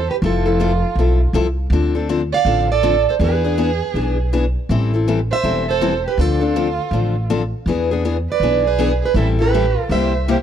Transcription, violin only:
0.09 G4
0.23 F4
2.33 D5
2.70 A4
3.08 A4
3.22 G#4
5.31 C5
5.68 A4
6.06 G4
6.21 F4
8.30 B4
8.66 G#4
9.02 G#4
9.16 E4
9.39 G4
9.90 C5
10.28 G4

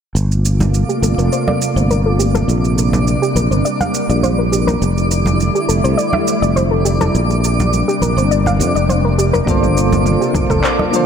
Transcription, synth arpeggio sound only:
0.89 G4
1.03 A4
1.18 A#4
1.32 C5
1.48 D5
1.77 C5
1.91 A#4
2.06 A4
2.19 G4
2.35 A4
3.22 G4
3.36 A#4
3.51 C5
3.65 D5
3.81 F5
4.10 D5
4.23 C5
4.38 A#4
4.52 G4
4.67 A#4
5.55 G4
5.68 A4
5.84 C5
5.97 D5
6.13 E5
6.42 D5
6.56 C5
6.71 A4
6.85 G4
7.01 A4
7.88 G4
8.02 A#4
8.17 C5
8.31 D5
8.47 F5
8.75 D5
8.89 C5
9.05 A#4
9.18 G4
9.33 A#4
10.21 G4
10.35 A4
10.50 A4
10.64 C5
10.79 D5

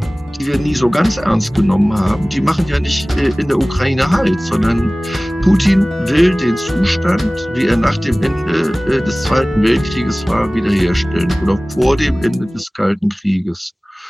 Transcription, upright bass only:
0.02 D2
0.67 D2
1.30 A1
1.55 D2
2.73 D2
3.09 D2
3.75 F#2
4.01 F#2
4.12 E2
4.78 E2
5.40 B1
5.66 E2
6.83 E2
7.20 E2
7.85 G#2
8.11 G#2
8.23 D2
8.88 D2
9.51 A1
9.76 D2
10.93 D2
11.30 D2
11.82 A1
12.07 D2

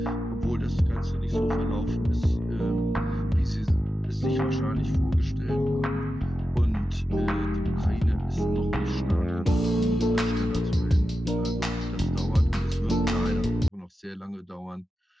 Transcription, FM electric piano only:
Already playing: F3 A#3 D4 A#4
1.31 F3 A#3 D4 A4
2.59 F3 A#3 D4 A#4
4.21 D3 A#3 C4 G4
5.48 D3 A#3 C4 G#4
7.10 F3 G#3 D#4 G4
8.36 F3 G#3 D#4 G#4
9.45 F3 A#3 D4 A4
9.99 F3 A#3 D4 A4
11.25 F3 A#3 D4 A#4
12.88 F3 A#3 D4 A4

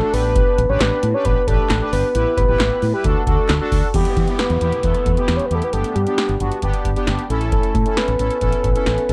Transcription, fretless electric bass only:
0.13 A1
0.58 A1
0.69 A1
0.80 A1
1.03 A2
1.25 A1
1.48 A1
1.70 A1
1.93 G1
2.15 A1
2.37 A1
2.49 A1
2.60 A1
2.82 A2
3.05 D2
3.27 D2
3.49 D2
3.72 D2
3.94 E2
4.16 E3
4.50 E2
4.61 E2
4.84 E2
5.06 E2
5.28 E2
5.51 E2
5.73 G1
5.96 G2
6.29 G1
6.40 G1
6.63 G1
6.85 G1
7.07 G1
7.30 A1
7.75 A2
8.08 A1
8.19 A1
8.42 A1
8.64 A1
8.87 A1
9.09 A1

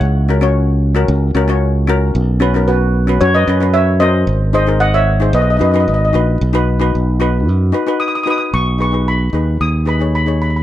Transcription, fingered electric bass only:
0.01 C#2
1.08 C#2
1.34 C#2
2.15 B1
3.21 F#2
3.48 F#2
4.27 G#1
5.33 B1
5.61 F#2
5.88 G#1
6.14 A#1
6.41 B1
6.95 B1
7.48 F#2
8.53 B1
9.33 D#2
9.61 D#2

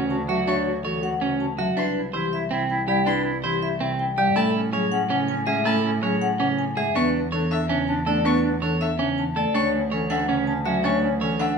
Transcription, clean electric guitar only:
Already playing: C#4
0.29 F#4
0.48 D4
0.85 C#5
1.21 C#4
1.58 F#4
1.77 D4
2.13 C5
2.51 C4
2.88 G4
3.06 D4
3.44 C5
3.80 C4
4.18 G4
4.36 E4
4.73 C#5
5.10 C#4
5.47 G#4
5.65 E4
6.03 C#5
6.40 C#4
6.77 G#4
6.95 D4
7.32 C#5
7.69 C#4
8.07 A4
8.25 D4
8.62 C#5
8.99 C#4
9.36 A4
9.54 D4
9.92 C#5
10.10 D4
10.29 C#4
10.66 F#4
10.84 D4
11.21 C#5
11.40 D4

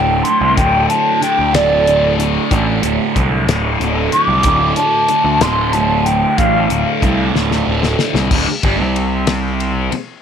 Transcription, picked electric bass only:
Already playing: D1
0.41 C2
0.57 D1
1.39 D2
1.54 D1
2.51 A1
2.83 D1
3.16 C2
3.47 D1
3.80 D1
4.28 C2
4.44 D1
5.24 D2
5.41 D1
6.39 A1
6.70 D1
7.02 C2
7.34 D1
7.67 D1
8.14 C2
8.31 D1
8.49 muted picked electric bass stroke
8.64 G1
8.80 C2
9.92 muted picked electric bass stroke

